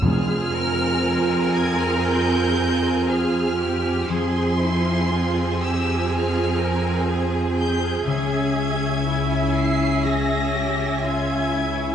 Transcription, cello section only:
X:1
M:4/4
L:1/8
Q:1/4=60
K:Fm
V:1 name="Cello section"
A B4- B A G | A =E F G A B A2- | A2 _F2 A G =F _F |]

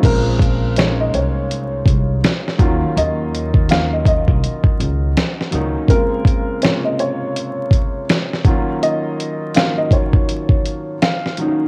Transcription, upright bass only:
X:1
M:4/4
L:1/16
Q:"Swing 16ths" 1/4=82
K:Bbm
V:1 name="Upright bass" clef=bass
B,,,6 C,,4 C,,2 z2 E,, z | E,,6- E,, C,, z2 D,,2 z2 D,, z | z16 | z16 |]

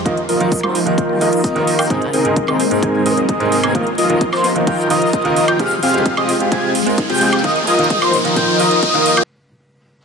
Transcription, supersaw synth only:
X:1
M:4/4
L:1/16
Q:1/4=130
K:Eb
V:1 name="Supersaw synth"
[FBe] z [FBe]3 [FBc] z2 [FBg]2 [FBe]2 [FBe]3 [FBg] | [CEABe] z [CEABe]3 [CEABc] z2 [CEABa]2 [CEABe]2 [CEABe]3 [CEABa] | [FBe] z [FBe]3 [FBc] z2 [FBg]2 [FBe]2 [FBe]3 [FBg] | [CFGAf] z [CFGAf]3 [CFGAe] z2 [CFGAa]2 z3 [CFGAg]3 |
[FBe] z [FBe]3 [FBc] z2 [FBg]2 [FBe]2 [FBe]3 [FBg] |]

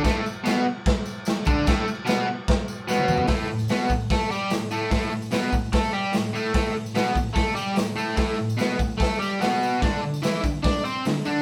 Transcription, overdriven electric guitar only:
X:1
M:4/4
L:1/8
Q:1/4=147
K:Glyd
V:1 name="Overdriven electric guitar" clef=bass
[A,,A,] z [B,,B,] z4 [D,D] | [A,,A,] z [B,,B,] z3 [B,,B,]2 | [A,,A,] A,, [B,,B,] A,, [A,A] [G,G] A,, [A,,A,] | [A,,A,] A,, [B,,B,] A,, [A,A] [G,G] A,, [A,,A,] |
[A,,A,] A,, [B,,B,] A,, [A,A] [G,G] A,, [A,,A,] | [A,,A,] A,, [B,,B,] A,, [A,A] [G,G] [B,,B,]2 | [D,D] D, [E,E] D, [Dd] [=C=c] D, [D,D] |]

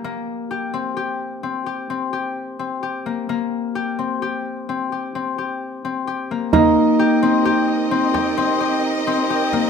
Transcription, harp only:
X:1
M:7/4
L:1/8
Q:1/4=130
K:Cm
V:1 name="Harp"
B,2 G C G2 C G C G2 C G B, | B,2 G C G2 C G C G2 C G B, | B,2 G C G2 C G C G2 C G B, |]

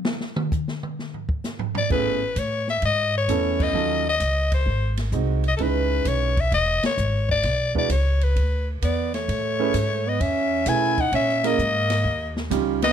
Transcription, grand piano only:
X:1
M:4/4
L:1/8
Q:"Swing" 1/4=130
K:Dmix
V:1 name="Grand piano"
z8 | [K:Alyd] [A,B,CEG] z4 z [A,B,CEA]2 | [F,CD^EA] z4 z [G,^B,DFd] z | [G,CDEB]3 z4 z |
z [G,=DEFB] z6 | z [A,CEGB] z4 [A,CEGB] z | z [^A,CEG^A] z4 [=G,CD^E=G] z |]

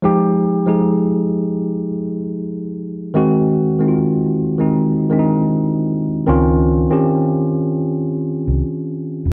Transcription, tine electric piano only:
X:1
M:4/4
L:1/16
Q:"Swing 16ths" 1/4=77
K:Fm
V:1 name="Tine electric piano"
[F,A,EG]2 z [F,A,EA]6 z6 z | [E,A,C_G]2 z [E,A,CEF]3 z [E,A,CE]2 z [E,A,C=DE]4- [E,A,CDE] z | [E,CDF]2 z [E,CDG]6 z6 z |]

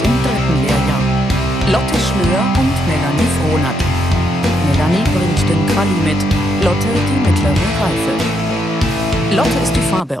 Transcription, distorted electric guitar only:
X:1
M:4/4
L:1/8
Q:1/4=96
K:Am
V:1 name="Distorted electric guitar" clef=bass
[C,G,C] [C,G,C] [C,G,C] [C,G,C] [C,G,C] [C,G,C] [C,G,C] [C,G,C] | [F,,C,F,] [F,,C,F,] [F,,C,F,] [F,,C,F,] [F,,C,F,] [F,,C,F,] [F,,C,F,] [F,,C,F,] | [G,,D,G,] [G,,D,G,] [G,,D,G,] [G,,D,G,] [G,,D,G,] [G,,D,G,] [G,,D,G,] [G,,D,G,] | [A,,E,A,] [A,,E,A,] [A,,E,A,] [A,,E,A,] [A,,E,A,] [A,,E,A,] [A,,E,A,] [A,,E,A,] |]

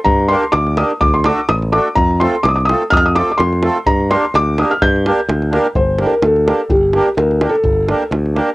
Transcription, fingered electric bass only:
X:1
M:2/4
L:1/8
Q:"Swing 16ths" 1/4=127
K:Gm
V:1 name="Fingered electric bass" clef=bass
G,,2 D,,2 | D,,2 A,,,2 | F,,2 C,,2 | F,,2 F,,2 |
G,,2 D,,2 | G,,2 D,,2 | G,,,2 D,,2 | G,,,2 D,,2 |
G,,,2 D,,2 |]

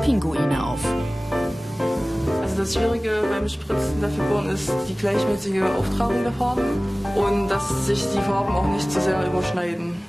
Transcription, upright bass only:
X:1
M:4/4
L:1/8
Q:"Swing" 1/4=126
K:Dphr
V:1 name="Upright bass" clef=bass
D,, C,, A,,, G,,, A,,,2 A,,,2 | A,,, F,, E,, D,, E,,2 D,, C,, | D,, C,, D,, C,, A,,,2 E,,, ^F,,, | G,,, B,,, C,, B,,, G,,,2 A,,, =B,,, |
C,, G,,, B,,, C,, D,,2 G,,, A,,, |]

